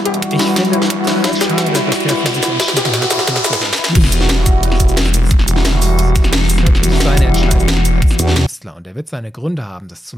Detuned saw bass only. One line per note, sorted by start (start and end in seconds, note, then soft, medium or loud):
0.00 0.21 E1 medium
0.39 0.89 B1 loud
0.90 1.23 F#1 loud
1.24 1.40 E1 loud
1.41 1.91 B1 medium
2.09 2.92 E1 loud
3.11 3.60 E1 medium
3.95 5.30 E1 loud
5.31 6.65 E1 loud
6.66 8.01 E1 loud